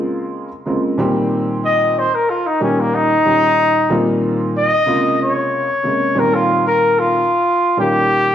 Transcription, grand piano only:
Already playing: C#3 G#3 A#3 C4 F4
0.66 C#3 G#3 A#3 C4 F4
0.98 A#2 D#3 G3 A#3 C4 G4
2.60 A#2 D#3 G3 A#3 C#4 G4
3.25 A#2 D#3 G3 A#3 C#4 G4
3.90 A#2 D#3 G3 A#3 C4 F4
4.86 C3 C#3 G#3 A#3 F4
5.83 C3 C#3 G#3 A#3 G#4
6.15 A#2 D#3 G3 A#3 C4 G4
7.77 A#2 D#3 G3 A#3 C#4 G4

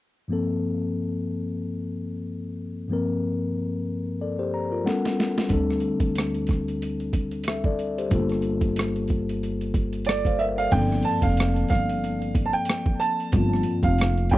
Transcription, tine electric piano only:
0.28 G2 F3 A#3 C4
0.33 A4
2.88 G2 F3 A#3
2.92 C4 A#4
4.21 A4 D5
4.39 G4 C5
4.54 A#5
4.71 F4 A#4
4.84 G3 B3 C#4 A4 F#5
5.48 G3 C4 D4
5.53 A4
7.48 A4 E5
7.65 A4 D5
7.98 G4 C5
8.10 G3 A3 F4
8.15 A#3 A4
10.09 A4 D5
10.27 C5 F5
10.41 A#4 E5
10.59 A4 D5
10.71 F3 A#3 C4
10.76 A4
13.32 F3 A#3 C4
13.37 F4

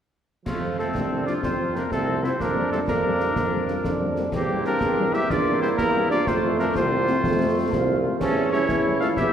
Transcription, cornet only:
0.47 F4
0.79 A4
1.26 D5
1.43 C5
1.76 A#4
1.93 A4
2.24 C5
2.42 A#4
2.72 A4
2.89 A#4
4.33 G4
4.66 A#4
5.14 E5
5.31 D5
5.62 C5
5.78 A#4
6.11 D5
6.28 C5
6.59 A#4
6.77 C5
8.20 A4
8.52 C#5
9.00 F5
9.17 E5

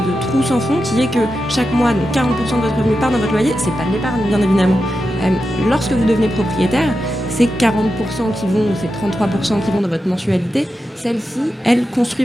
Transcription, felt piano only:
Already playing: E2 E4 F#4 G4 F#5
0.00 G5
0.16 E5
0.37 D5
0.57 E5
0.77 G4
0.96 E4
1.16 D2 A5
1.36 D4
1.53 A3
1.71 D4
1.91 C#4
2.10 D4
2.30 F#4 C#6
2.49 A4
2.68 G4
2.89 A4
3.07 D4
3.29 A3
3.47 B1 B5
3.65 D4
3.85 A3
4.06 D4
4.25 C#4
4.43 D4
4.62 F#4 A5
4.83 A4
5.04 G4
5.22 A4
5.42 D4
5.61 A3
5.81 B1 F#5
6.01 D#4
6.20 A3
6.40 D#4
6.61 C#4
6.82 D#4
7.02 F#4 D#5
7.23 A4
7.44 G4
7.63 A4
7.85 D#4
8.05 A3
8.25 A1 C#5
8.47 E4
8.67 A3
8.89 E4
9.09 D4
9.31 E4
9.53 A4
9.74 E4

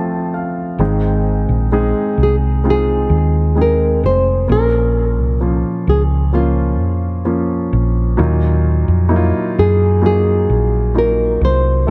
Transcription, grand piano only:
Already playing: F2 C3 F3 A3 C4 F4 A5
0.34 F5
0.80 G#2 D#3 G#3 C4 D#4 G#4
1.72 G#3 C4 D#4 G#4
2.64 G#3 C4 D#4 F4
3.55 G#3 C4 D#4 G#4
4.48 A#2 F3 A#3 C#4 F4
5.41 F3 A#3 C#4 F4
6.33 F3 A#3 C#4 F4
7.25 F3 A#3 C#4 F4
8.17 A#2 F#3 A#3 D#4 F4
9.09 F#3 A#3 D#4 E4
9.16 F4
10.02 F#3 A#3 D#4 F4
10.94 F#3 A#3 D#4 F4
11.87 A3

